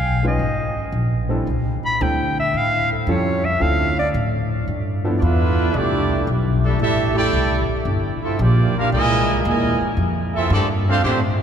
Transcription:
Already playing: B1 F5
0.23 G#3 C#4 D#4 F4 B4
0.27 D#5
0.39 G#1
0.92 A#1
1.29 G3 C4 D4 E4 A4
1.47 C2
1.84 B5, muted upright bass stroke
2.01 D2 G3 C4 D4 E4 A4 G5
2.40 E5
2.54 A2 F5
2.92 A4
3.07 F2 G3 C#4 E4 F4 A4
3.11 C#5
3.45 E5
3.60 D2 F3 C4 D4 E4 A4 F5
3.99 D5
4.14 A2
4.67 G2
5.05 F3 B3 D4 E4 A4
5.18 E2 B3 D4 E4 F4 D5
5.23 A4 B4 E5
5.74 C2 G3 A3 D4 E4 G4 D5
6.27 B1
6.65 G3 A3 D4 E4 G4 A4 E5
6.78 A1 G3 A3 D4 E4 G4 A4 E5
7.14 A3 E4 G4 A4 D5 G5
7.33 C2
7.69 muted upright bass stroke
7.85 G1
8.22 C4 E4 F4 A4 E5
8.39 A#1 F3 A#3 D4 F4 G4 D5
8.75 A#3 D4 F4 G4 A#4 F5, muted upright bass stroke
8.92 C2 A#2 E3 G#3 E4 A#4 D#5 G#5
9.45 D#2 A#2 E3 G#3 E4 A#4 D#5 G#5
9.81 muted upright bass stroke
9.97 F2
10.35 C4 E4 F4 A4 E5
10.50 G2 D3 A3 C4 D4 G4 A4 D5
10.89 C4 D4 F4 A4 C5 F5
11.04 A2 D3 A3 C4 D4 G4 C5

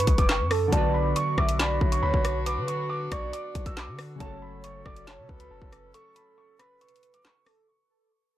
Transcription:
Already playing: C#3 F#3 A3 F#4 A4 B4 C#6
0.00 closed hi-hat
0.07 C#2, kick, closed hi-hat
0.18 F#1 D6, kick, closed hi-hat
0.29 C#6, snare, clap
0.40 F#2
0.51 A4, cross-stick, open hi-hat
0.68 D3 F#3
0.73 B1 B3 D4 F#4 D5 A5, kick, closed hi-hat
0.77 B4
0.94 B5
1.16 C#6, closed hi-hat
1.38 B1 E5 D6, kick, cross-stick
1.49 closed hi-hat
1.59 D5 B5, snare, clap, closed hi-hat
1.81 B1 C#5, kick
1.92 C#6, closed hi-hat
2.03 D2 B5
2.14 B1, kick
2.25 cross-stick, closed hi-hat
2.46 B4 D6, closed hi-hat
2.57 D3
2.68 C#6, closed hi-hat
2.89 D6
3.11 B1 D5 C#6, kick, cross-stick, closed hi-hat
3.33 D6, closed hi-hat
3.55 B1, kick, closed hi-hat
3.66 B1 E6, kick, closed hi-hat
3.77 D6, snare, clap
3.88 D3
3.99 cross-stick, open hi-hat
4.16 C#3 F#3
4.20 F#1 F#3 A3 C#4 F#4 A4 C#5 A5, kick, closed hi-hat
4.25 A4
4.42 B5
4.64 C#6, closed hi-hat
4.86 F#1 D5 D6, kick, cross-stick
4.96 closed hi-hat
5.07 C#5 A5, snare, clap, closed hi-hat
5.18 C#3
5.29 C#2 B4, kick
5.40 B5, closed hi-hat
5.51 F#1 A5
5.62 F#1, kick
5.73 cross-stick, closed hi-hat
5.94 A4 C#6, closed hi-hat
6.16 B5, closed hi-hat
6.38 C#6
6.59 B4 B5, cross-stick, closed hi-hat
6.81 C#6, closed hi-hat
6.89 closed hi-hat
6.96 closed hi-hat
7.03 closed hi-hat
7.14 D6, closed hi-hat
7.25 C#6, snare, clap
7.46 A4, cross-stick, open hi-hat

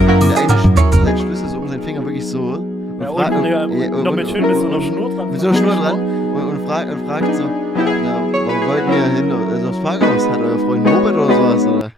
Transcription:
Already playing: F#2
0.07 F#3 A#3 C#4 E4 F#4 A#4
0.21 open hi-hat, mid tom, high agogo, shaker
0.36 B3 G#4, shaker
0.49 C#4 A#4, mid tom, high agogo, low woodblock, shaker
0.64 F#2, mid tom
0.77 E4 C#5, floor tom, shaker
0.92 F#1 C#4 A#4, floor tom, shaker
1.02 F#3 B3 D#4
1.07 G#4
3.27 F#3 B3 E4
3.32 G#4
4.39 F#3 C#4 E4
4.44 A#4
5.51 F#3 B3 D#4
5.56 G#4
7.20 F#3 B3 D4 G#4
7.28 D#4
7.75 F#3 B3 E4
7.80 G4
7.87 G#4
8.34 C#5
8.49 B4
8.62 G#4
8.77 F#4
8.87 F#3 C#4 E4
8.92 A#4
10.01 G#3 B3 D#4 F#4 B4
10.85 G#3 B3 D#4 F#4 C#5
11.28 G#3 B3 D#4 F#4 B4

